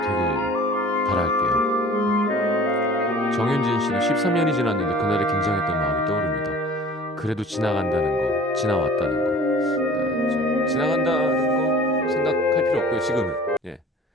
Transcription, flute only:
0, 0, Header, 1, 2, 480
1, 0, Start_track
1, 0, Key_signature, -3, "major"
1, 0, Tempo, 748130
1, 468, Tempo, 783290
1, 1429, Time_signature, 3, 2, 24, 8
1, 1908, Tempo, 832178
1, 2388, Tempo, 903614
1, 4308, Tempo, 752823
1, 4310, Key_signature, -3, "minor"
1, 6228, Tempo, 730816
1, 8219, End_track
2, 0, Start_track
2, 0, Title_t, "Flute"
2, 0, Program_c, 0, 73
2, 0, Note_on_c, 0, 80, 67
2, 229, Note_on_c, 0, 82, 59
2, 239, Note_off_c, 0, 80, 0
2, 352, Note_on_c, 0, 86, 60
2, 362, Note_off_c, 0, 82, 0
2, 469, Note_on_c, 0, 84, 66
2, 478, Note_off_c, 0, 86, 0
2, 708, Note_on_c, 0, 86, 65
2, 718, Note_off_c, 0, 84, 0
2, 1048, Note_off_c, 0, 86, 0
2, 1191, Note_on_c, 0, 84, 58
2, 1407, Note_off_c, 0, 84, 0
2, 1410, Note_on_c, 0, 75, 61
2, 1652, Note_on_c, 0, 77, 58
2, 1661, Note_off_c, 0, 75, 0
2, 1909, Note_on_c, 0, 79, 55
2, 1918, Note_off_c, 0, 77, 0
2, 2140, Note_on_c, 0, 82, 56
2, 2149, Note_off_c, 0, 79, 0
2, 2380, Note_off_c, 0, 82, 0
2, 2383, Note_on_c, 0, 77, 52
2, 2693, Note_off_c, 0, 77, 0
2, 2862, Note_on_c, 0, 77, 54
2, 3351, Note_on_c, 0, 75, 41
2, 3359, Note_off_c, 0, 77, 0
2, 3830, Note_off_c, 0, 75, 0
2, 4316, Note_on_c, 0, 79, 39
2, 4793, Note_on_c, 0, 72, 38
2, 4802, Note_off_c, 0, 79, 0
2, 5273, Note_on_c, 0, 75, 39
2, 5282, Note_off_c, 0, 72, 0
2, 6227, Note_on_c, 0, 79, 42
2, 6237, Note_off_c, 0, 75, 0
2, 6704, Note_off_c, 0, 79, 0
2, 6708, Note_on_c, 0, 79, 44
2, 6952, Note_on_c, 0, 80, 45
2, 6962, Note_off_c, 0, 79, 0
2, 7683, Note_on_c, 0, 79, 45
2, 7693, Note_off_c, 0, 80, 0
2, 7995, Note_off_c, 0, 79, 0
2, 8153, Note_on_c, 0, 77, 46
2, 8219, Note_off_c, 0, 77, 0
2, 8219, End_track
0, 0, End_of_file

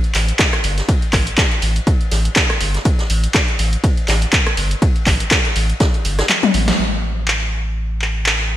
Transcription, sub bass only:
0, 0, Header, 1, 2, 480
1, 0, Start_track
1, 0, Tempo, 491803
1, 864, Time_signature, 4, 2, 24, 8
1, 8357, End_track
2, 0, Start_track
2, 0, Title_t, "Sub bass"
2, 0, Program_c, 0, 38
2, 145, Note_on_c, 0, 33, 91
2, 313, Note_off_c, 0, 33, 0
2, 624, Note_on_c, 0, 31, 90
2, 793, Note_off_c, 0, 31, 0
2, 1104, Note_on_c, 0, 33, 99
2, 1273, Note_off_c, 0, 33, 0
2, 1584, Note_on_c, 0, 33, 96
2, 1753, Note_off_c, 0, 33, 0
2, 2065, Note_on_c, 0, 33, 92
2, 2233, Note_off_c, 0, 33, 0
2, 2545, Note_on_c, 0, 31, 89
2, 2713, Note_off_c, 0, 31, 0
2, 3025, Note_on_c, 0, 33, 100
2, 3193, Note_off_c, 0, 33, 0
2, 3504, Note_on_c, 0, 33, 95
2, 3673, Note_off_c, 0, 33, 0
2, 3985, Note_on_c, 0, 33, 98
2, 4153, Note_off_c, 0, 33, 0
2, 4464, Note_on_c, 0, 31, 94
2, 4633, Note_off_c, 0, 31, 0
2, 4944, Note_on_c, 0, 33, 99
2, 5113, Note_off_c, 0, 33, 0
2, 5424, Note_on_c, 0, 33, 94
2, 5593, Note_off_c, 0, 33, 0
2, 5904, Note_on_c, 0, 31, 89
2, 6073, Note_off_c, 0, 31, 0
2, 6384, Note_on_c, 0, 33, 94
2, 6553, Note_off_c, 0, 33, 0
2, 6624, Note_on_c, 0, 33, 90
2, 8357, Note_off_c, 0, 33, 0
2, 8357, End_track
0, 0, End_of_file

